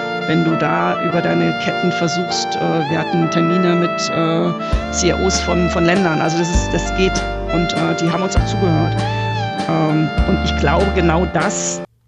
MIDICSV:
0, 0, Header, 1, 6, 480
1, 0, Start_track
1, 0, Key_signature, -1, "minor"
1, 0, Tempo, 606673
1, 857, Time_signature, 3, 2, 24, 8
1, 9376, End_track
2, 0, Start_track
2, 0, Title_t, "Harmonica"
2, 0, Program_c, 0, 22
2, 0, Note_on_c, 0, 77, 99
2, 149, Note_off_c, 0, 77, 0
2, 165, Note_on_c, 0, 77, 102
2, 402, Note_on_c, 0, 76, 92
2, 414, Note_off_c, 0, 77, 0
2, 631, Note_on_c, 0, 74, 84
2, 643, Note_off_c, 0, 76, 0
2, 763, Note_on_c, 0, 76, 100
2, 775, Note_off_c, 0, 74, 0
2, 870, Note_off_c, 0, 76, 0
2, 884, Note_on_c, 0, 77, 117
2, 1837, Note_on_c, 0, 79, 106
2, 1849, Note_off_c, 0, 77, 0
2, 2187, Note_off_c, 0, 79, 0
2, 2210, Note_on_c, 0, 81, 107
2, 2471, Note_off_c, 0, 81, 0
2, 2471, Note_on_c, 0, 79, 107
2, 2565, Note_on_c, 0, 76, 97
2, 2577, Note_off_c, 0, 79, 0
2, 3029, Note_off_c, 0, 76, 0
2, 3034, Note_on_c, 0, 76, 108
2, 3477, Note_off_c, 0, 76, 0
2, 3516, Note_on_c, 0, 74, 76
2, 3620, Note_off_c, 0, 74, 0
2, 3630, Note_on_c, 0, 76, 84
2, 3738, Note_off_c, 0, 76, 0
2, 3761, Note_on_c, 0, 77, 105
2, 4363, Note_off_c, 0, 77, 0
2, 4363, Note_on_c, 0, 76, 105
2, 4724, Note_on_c, 0, 79, 97
2, 4736, Note_off_c, 0, 76, 0
2, 5071, Note_on_c, 0, 81, 107
2, 5083, Note_off_c, 0, 79, 0
2, 5433, Note_on_c, 0, 77, 101
2, 5444, Note_off_c, 0, 81, 0
2, 5793, Note_off_c, 0, 77, 0
2, 5928, Note_on_c, 0, 77, 111
2, 6397, Note_on_c, 0, 74, 85
2, 6409, Note_off_c, 0, 77, 0
2, 6526, Note_on_c, 0, 77, 83
2, 6537, Note_off_c, 0, 74, 0
2, 6644, Note_on_c, 0, 79, 94
2, 6656, Note_off_c, 0, 77, 0
2, 7111, Note_off_c, 0, 79, 0
2, 7124, Note_on_c, 0, 81, 106
2, 7456, Note_off_c, 0, 81, 0
2, 7456, Note_on_c, 0, 79, 106
2, 7597, Note_off_c, 0, 79, 0
2, 7597, Note_on_c, 0, 79, 96
2, 7837, Note_on_c, 0, 77, 89
2, 7849, Note_off_c, 0, 79, 0
2, 9270, Note_off_c, 0, 77, 0
2, 9376, End_track
3, 0, Start_track
3, 0, Title_t, "Grand piano"
3, 0, Program_c, 1, 0
3, 0, Control_c, 1, 64, 127
3, 0, Note_on_c, 1, 34, 51
3, 0, Note_on_c, 1, 46, 52
3, 0, Note_on_c, 1, 58, 63
3, 0, Note_on_c, 1, 65, 57
3, 0, Note_on_c, 1, 69, 62
3, 0, Note_on_c, 1, 74, 64
3, 269, Note_off_c, 1, 65, 0
3, 270, Note_off_c, 1, 58, 0
3, 274, Note_off_c, 1, 69, 0
3, 276, Note_off_c, 1, 74, 0
3, 366, Note_on_c, 1, 65, 62
3, 367, Note_on_c, 1, 58, 59
3, 369, Note_on_c, 1, 69, 61
3, 371, Note_on_c, 1, 74, 71
3, 752, Note_off_c, 1, 58, 0
3, 752, Note_off_c, 1, 65, 0
3, 753, Note_off_c, 1, 69, 0
3, 754, Note_off_c, 1, 74, 0
3, 819, Note_off_c, 1, 46, 0
3, 820, Note_off_c, 1, 34, 0
3, 854, Note_on_c, 1, 58, 69
3, 858, Note_on_c, 1, 65, 58
3, 859, Note_on_c, 1, 67, 61
3, 860, Note_on_c, 1, 34, 52
3, 861, Note_on_c, 1, 46, 55
3, 862, Note_on_c, 1, 74, 78
3, 867, Control_c, 1, 64, 0
3, 996, Control_c, 1, 64, 127
3, 1236, Note_off_c, 1, 58, 0
3, 1238, Note_off_c, 1, 65, 0
3, 1238, Note_off_c, 1, 67, 0
3, 1240, Note_off_c, 1, 74, 0
3, 1333, Note_on_c, 1, 58, 61
3, 1338, Note_on_c, 1, 65, 61
3, 1340, Note_on_c, 1, 67, 59
3, 1346, Note_on_c, 1, 74, 74
3, 1715, Note_off_c, 1, 58, 0
3, 1718, Note_off_c, 1, 65, 0
3, 1719, Note_off_c, 1, 67, 0
3, 1722, Note_off_c, 1, 74, 0
3, 1803, Note_on_c, 1, 58, 65
3, 1811, Note_on_c, 1, 65, 59
3, 1811, Note_on_c, 1, 67, 62
3, 1815, Note_on_c, 1, 69, 72
3, 2191, Note_off_c, 1, 58, 0
3, 2194, Note_off_c, 1, 65, 0
3, 2194, Note_off_c, 1, 67, 0
3, 2196, Note_off_c, 1, 69, 0
3, 2266, Note_off_c, 1, 34, 0
3, 2267, Note_off_c, 1, 46, 0
3, 2283, Note_on_c, 1, 64, 67
3, 2285, Note_on_c, 1, 33, 52
3, 2289, Note_on_c, 1, 57, 70
3, 2290, Note_on_c, 1, 67, 62
3, 2291, Note_on_c, 1, 45, 55
3, 2302, Note_on_c, 1, 74, 79
3, 2307, Control_c, 1, 64, 0
3, 2433, Control_c, 1, 64, 127
3, 2671, Note_off_c, 1, 64, 0
3, 2674, Note_off_c, 1, 57, 0
3, 2674, Note_off_c, 1, 67, 0
3, 2680, Note_off_c, 1, 74, 0
3, 2762, Note_on_c, 1, 57, 66
3, 2765, Note_on_c, 1, 64, 56
3, 2767, Note_on_c, 1, 67, 54
3, 2773, Note_on_c, 1, 74, 72
3, 3152, Note_off_c, 1, 57, 0
3, 3153, Note_off_c, 1, 64, 0
3, 3154, Note_off_c, 1, 67, 0
3, 3157, Note_off_c, 1, 74, 0
3, 3245, Note_on_c, 1, 57, 63
3, 3249, Note_on_c, 1, 64, 54
3, 3250, Note_on_c, 1, 67, 55
3, 3257, Note_on_c, 1, 74, 66
3, 3634, Note_off_c, 1, 57, 0
3, 3636, Note_off_c, 1, 64, 0
3, 3637, Note_off_c, 1, 67, 0
3, 3640, Note_off_c, 1, 74, 0
3, 3704, Note_off_c, 1, 33, 0
3, 3707, Note_off_c, 1, 45, 0
3, 3722, Note_on_c, 1, 57, 66
3, 3726, Note_on_c, 1, 38, 48
3, 3726, Note_on_c, 1, 50, 50
3, 3731, Note_on_c, 1, 65, 62
3, 3732, Note_on_c, 1, 72, 63
3, 3738, Note_on_c, 1, 74, 71
3, 3750, Control_c, 1, 64, 0
3, 3890, Control_c, 1, 64, 127
3, 4113, Note_off_c, 1, 57, 0
3, 4117, Note_off_c, 1, 65, 0
3, 4118, Note_off_c, 1, 72, 0
3, 4121, Note_off_c, 1, 74, 0
3, 4201, Note_on_c, 1, 65, 54
3, 4202, Note_on_c, 1, 57, 64
3, 4211, Note_on_c, 1, 72, 56
3, 4215, Note_on_c, 1, 77, 74
3, 4593, Note_off_c, 1, 57, 0
3, 4593, Note_off_c, 1, 65, 0
3, 4598, Note_off_c, 1, 72, 0
3, 4600, Note_off_c, 1, 77, 0
3, 4679, Note_on_c, 1, 57, 67
3, 4681, Note_on_c, 1, 65, 60
3, 4689, Note_on_c, 1, 72, 59
3, 4689, Note_on_c, 1, 74, 70
3, 5072, Note_off_c, 1, 57, 0
3, 5072, Note_off_c, 1, 65, 0
3, 5077, Note_off_c, 1, 72, 0
3, 5077, Note_off_c, 1, 74, 0
3, 5144, Note_off_c, 1, 38, 0
3, 5144, Note_off_c, 1, 50, 0
3, 5163, Note_on_c, 1, 55, 67
3, 5171, Note_on_c, 1, 65, 59
3, 5172, Note_on_c, 1, 31, 52
3, 5172, Note_on_c, 1, 43, 53
3, 5175, Note_on_c, 1, 70, 67
3, 5176, Note_on_c, 1, 74, 76
3, 5193, Control_c, 1, 64, 0
3, 5318, Control_c, 1, 64, 127
3, 5553, Note_off_c, 1, 55, 0
3, 5557, Note_off_c, 1, 65, 0
3, 5559, Note_off_c, 1, 70, 0
3, 5560, Note_off_c, 1, 74, 0
3, 5642, Note_on_c, 1, 65, 61
3, 5645, Note_on_c, 1, 55, 66
3, 5653, Note_on_c, 1, 70, 56
3, 5654, Note_on_c, 1, 74, 71
3, 6031, Note_off_c, 1, 65, 0
3, 6033, Note_off_c, 1, 55, 0
3, 6037, Note_off_c, 1, 70, 0
3, 6037, Note_off_c, 1, 74, 0
3, 6135, Note_on_c, 1, 55, 65
3, 6138, Note_on_c, 1, 65, 58
3, 6142, Note_on_c, 1, 70, 64
3, 6149, Note_on_c, 1, 74, 75
3, 6517, Note_off_c, 1, 55, 0
3, 6518, Note_off_c, 1, 65, 0
3, 6521, Note_off_c, 1, 70, 0
3, 6524, Note_off_c, 1, 74, 0
3, 6582, Note_off_c, 1, 31, 0
3, 6582, Note_off_c, 1, 43, 0
3, 6613, Note_on_c, 1, 55, 66
3, 6621, Note_on_c, 1, 64, 64
3, 6622, Note_on_c, 1, 33, 62
3, 6624, Note_on_c, 1, 69, 60
3, 6626, Note_on_c, 1, 45, 57
3, 6630, Control_c, 1, 64, 0
3, 6630, Note_on_c, 1, 74, 75
3, 6788, Control_c, 1, 64, 127
3, 6996, Note_off_c, 1, 55, 0
3, 7000, Note_off_c, 1, 64, 0
3, 7001, Note_off_c, 1, 69, 0
3, 7004, Note_off_c, 1, 74, 0
3, 7086, Note_on_c, 1, 55, 67
3, 7090, Note_on_c, 1, 64, 61
3, 7099, Note_on_c, 1, 69, 64
3, 7099, Note_on_c, 1, 74, 75
3, 7472, Note_off_c, 1, 55, 0
3, 7474, Note_off_c, 1, 64, 0
3, 7479, Note_off_c, 1, 69, 0
3, 7479, Note_off_c, 1, 74, 0
3, 7559, Note_on_c, 1, 55, 65
3, 7567, Note_on_c, 1, 64, 63
3, 7576, Note_on_c, 1, 74, 75
3, 7577, Note_on_c, 1, 69, 62
3, 7948, Note_off_c, 1, 55, 0
3, 7952, Note_off_c, 1, 64, 0
3, 7957, Note_off_c, 1, 69, 0
3, 7957, Note_off_c, 1, 74, 0
3, 8026, Note_off_c, 1, 33, 0
3, 8029, Note_off_c, 1, 45, 0
3, 8042, Note_on_c, 1, 53, 73
3, 8047, Note_on_c, 1, 60, 65
3, 8049, Note_on_c, 1, 69, 67
3, 8050, Note_on_c, 1, 38, 53
3, 8051, Note_on_c, 1, 50, 59
3, 8060, Note_on_c, 1, 74, 80
3, 8066, Control_c, 1, 64, 0
3, 8192, Control_c, 1, 64, 127
3, 8430, Note_off_c, 1, 53, 0
3, 8433, Note_off_c, 1, 60, 0
3, 8433, Note_off_c, 1, 69, 0
3, 8439, Note_off_c, 1, 74, 0
3, 8519, Note_on_c, 1, 53, 78
3, 8527, Note_on_c, 1, 60, 76
3, 8529, Note_on_c, 1, 69, 68
3, 8539, Note_on_c, 1, 74, 79
3, 8910, Note_off_c, 1, 53, 0
3, 8914, Note_off_c, 1, 60, 0
3, 8915, Note_off_c, 1, 69, 0
3, 8920, Note_off_c, 1, 74, 0
3, 9008, Note_on_c, 1, 53, 76
3, 9008, Note_on_c, 1, 60, 64
3, 9015, Note_on_c, 1, 74, 84
3, 9019, Note_on_c, 1, 69, 66
3, 9376, Note_off_c, 1, 38, 0
3, 9376, Note_off_c, 1, 50, 0
3, 9376, Note_off_c, 1, 53, 0
3, 9376, Note_off_c, 1, 60, 0
3, 9376, Note_off_c, 1, 69, 0
3, 9376, Note_off_c, 1, 74, 0
3, 9376, End_track
4, 0, Start_track
4, 0, Title_t, "String section"
4, 0, Program_c, 2, 48
4, 0, Note_on_c, 2, 50, 74
4, 0, Note_on_c, 2, 53, 71
4, 0, Note_on_c, 2, 58, 75
4, 0, Note_on_c, 2, 65, 82
4, 0, Note_on_c, 2, 69, 71
4, 840, Note_off_c, 2, 69, 0
4, 849, Note_on_c, 2, 55, 74
4, 2265, Note_off_c, 2, 65, 0
4, 2268, Note_off_c, 2, 50, 0
4, 2269, Note_off_c, 2, 53, 0
4, 2269, Note_off_c, 2, 58, 0
4, 2300, Note_on_c, 2, 64, 87
4, 2301, Note_on_c, 2, 57, 73
4, 2302, Note_on_c, 2, 52, 71
4, 2303, Note_on_c, 2, 50, 78
4, 3708, Note_off_c, 2, 55, 0
4, 3728, Note_off_c, 2, 64, 0
4, 3729, Note_off_c, 2, 52, 0
4, 3744, Note_on_c, 2, 60, 65
4, 3751, Note_on_c, 2, 65, 77
4, 3754, Note_on_c, 2, 53, 67
4, 5156, Note_off_c, 2, 57, 0
4, 5157, Note_off_c, 2, 50, 0
4, 5170, Note_off_c, 2, 60, 0
4, 5181, Note_on_c, 2, 50, 79
4, 5185, Note_on_c, 2, 58, 68
4, 5190, Note_on_c, 2, 55, 71
4, 6596, Note_off_c, 2, 65, 0
4, 6597, Note_off_c, 2, 53, 0
4, 6606, Note_off_c, 2, 58, 0
4, 6618, Note_on_c, 2, 52, 77
4, 6618, Note_on_c, 2, 57, 73
4, 6622, Note_on_c, 2, 62, 94
4, 8031, Note_off_c, 2, 55, 0
4, 8041, Note_off_c, 2, 52, 0
4, 8044, Note_off_c, 2, 62, 0
4, 8066, Note_on_c, 2, 65, 80
4, 8069, Note_on_c, 2, 60, 73
4, 8073, Note_on_c, 2, 53, 76
4, 9376, Note_off_c, 2, 50, 0
4, 9376, Note_off_c, 2, 53, 0
4, 9376, Note_off_c, 2, 57, 0
4, 9376, Note_off_c, 2, 60, 0
4, 9376, Note_off_c, 2, 65, 0
4, 9376, End_track
5, 0, Start_track
5, 0, Title_t, "Upright bass"
5, 0, Program_c, 3, 32
5, 3740, Note_on_c, 3, 38, 91
5, 4592, Note_off_c, 3, 38, 0
5, 5175, Note_on_c, 3, 31, 100
5, 6027, Note_off_c, 3, 31, 0
5, 6617, Note_on_c, 3, 33, 101
5, 7466, Note_off_c, 3, 33, 0
5, 8050, Note_on_c, 3, 38, 95
5, 8905, Note_off_c, 3, 38, 0
5, 9376, End_track
6, 0, Start_track
6, 0, Title_t, "Drums"
6, 3737, Note_on_c, 9, 51, 56
6, 3738, Note_on_c, 9, 36, 96
6, 3816, Note_off_c, 9, 51, 0
6, 3817, Note_off_c, 9, 36, 0
6, 4217, Note_on_c, 9, 51, 47
6, 4228, Note_on_c, 9, 38, 72
6, 4296, Note_off_c, 9, 51, 0
6, 4307, Note_off_c, 9, 38, 0
6, 4700, Note_on_c, 9, 51, 55
6, 4711, Note_on_c, 9, 38, 76
6, 4779, Note_off_c, 9, 51, 0
6, 4791, Note_off_c, 9, 38, 0
6, 4941, Note_on_c, 9, 51, 45
6, 5020, Note_off_c, 9, 51, 0
6, 5170, Note_on_c, 9, 51, 53
6, 5177, Note_on_c, 9, 36, 99
6, 5249, Note_off_c, 9, 51, 0
6, 5256, Note_off_c, 9, 36, 0
6, 5655, Note_on_c, 9, 51, 49
6, 5666, Note_on_c, 9, 38, 71
6, 5734, Note_off_c, 9, 51, 0
6, 5745, Note_off_c, 9, 38, 0
6, 6133, Note_on_c, 9, 51, 52
6, 6144, Note_on_c, 9, 38, 74
6, 6212, Note_off_c, 9, 51, 0
6, 6223, Note_off_c, 9, 38, 0
6, 6378, Note_on_c, 9, 51, 49
6, 6457, Note_off_c, 9, 51, 0
6, 6616, Note_on_c, 9, 51, 55
6, 6619, Note_on_c, 9, 36, 96
6, 6695, Note_off_c, 9, 51, 0
6, 6698, Note_off_c, 9, 36, 0
6, 7097, Note_on_c, 9, 51, 52
6, 7108, Note_on_c, 9, 38, 74
6, 7177, Note_off_c, 9, 51, 0
6, 7188, Note_off_c, 9, 38, 0
6, 7578, Note_on_c, 9, 51, 54
6, 7589, Note_on_c, 9, 38, 70
6, 7657, Note_off_c, 9, 51, 0
6, 7668, Note_off_c, 9, 38, 0
6, 7820, Note_on_c, 9, 51, 50
6, 7899, Note_off_c, 9, 51, 0
6, 8055, Note_on_c, 9, 36, 104
6, 8057, Note_on_c, 9, 51, 56
6, 8134, Note_off_c, 9, 36, 0
6, 8136, Note_off_c, 9, 51, 0
6, 8534, Note_on_c, 9, 51, 51
6, 8545, Note_on_c, 9, 38, 74
6, 8613, Note_off_c, 9, 51, 0
6, 8624, Note_off_c, 9, 38, 0
6, 9016, Note_on_c, 9, 51, 53
6, 9027, Note_on_c, 9, 38, 71
6, 9095, Note_off_c, 9, 51, 0
6, 9107, Note_off_c, 9, 38, 0
6, 9261, Note_on_c, 9, 51, 44
6, 9340, Note_off_c, 9, 51, 0
6, 9376, End_track
0, 0, End_of_file